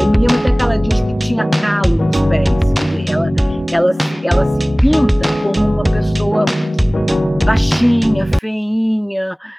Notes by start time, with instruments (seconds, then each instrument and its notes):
Already playing: upright bass C#2, tine electric piano E3 G#3 B3
0.00 tine electric piano C#4 G#4
0.14 upright bass B1, kick
0.27 tine electric piano E3 G#3 B3 C#4 G#4, snare, clap, closed hi-hat
0.47 kick
0.59 upright bass F#1, tine electric piano E3 G#3 B3 C#4 G#4, closed hi-hat
0.89 upright bass G#1, tine electric piano D#3 F#3 G#3 B3 F#4, kick, closed hi-hat
1.21 closed hi-hat
1.37 tine electric piano D#3 F#3 G#3 B3 F#4
1.53 snare, clap, closed hi-hat
1.84 upright bass G#1, kick, closed hi-hat
1.99 tine electric piano D#3 F#3 G#3 B3 F#4
2.13 upright bass F#1, tine electric piano F#2 D#3 F#3 A#3 C#4 F#4, closed hi-hat
2.45 tine electric piano F#2 D#3 F#3 A#3 C#4 F#4, kick, closed hi-hat
2.62 upright bass G#1, kick
2.76 snare, clap, closed hi-hat
3.07 upright bass F#1, tine electric piano F#2 D#3 F#3 A#3 C#4 F#4, closed hi-hat
3.37 upright bass E1, tine electric piano E3 G#3 B3 C#4 F#4, kick, closed hi-hat
3.68 closed hi-hat
4.00 snare, clap, closed hi-hat
4.31 upright bass C#2, tine electric piano E3 G#3 B3 C#4 G#4, kick, closed hi-hat
4.61 closed hi-hat
4.79 kick, snare
4.91 tine electric piano E3 G#3 B3 C#4 G#4, closed hi-hat
5.09 upright bass B1, kick, closed hi-hat
5.22 tine electric piano E3 G#3 B3 C#4 G#4, snare, clap, closed hi-hat
5.54 upright bass F#1, tine electric piano E3 G#3 B3 C#4 G#4, closed hi-hat
5.84 upright bass G#1, tine electric piano D#3 F#3 G#3 B3 F#4, kick, closed hi-hat
6.15 closed hi-hat
6.32 tine electric piano D#3 F#3 G#3 B3 F#4
6.47 snare, clap, closed hi-hat
6.79 upright bass G#1, kick, closed hi-hat
6.94 tine electric piano D#3 F#3 G#3 B3 F#4
7.08 upright bass F#1, tine electric piano F#2 D#3 F#3 A#3 C#4 F#4, closed hi-hat
7.40 tine electric piano F#2 D#3 F#3 A#3 C#4 F#4, kick, closed hi-hat
7.57 upright bass G#1, kick
7.71 snare, clap, closed hi-hat
8.02 upright bass F#1, tine electric piano F#2 D#3 F#3 A#3 C#4 F#4, closed hi-hat
8.31 upright bass E1, tine electric piano E3 G#3 B3 C#4 F#4, kick, closed hi-hat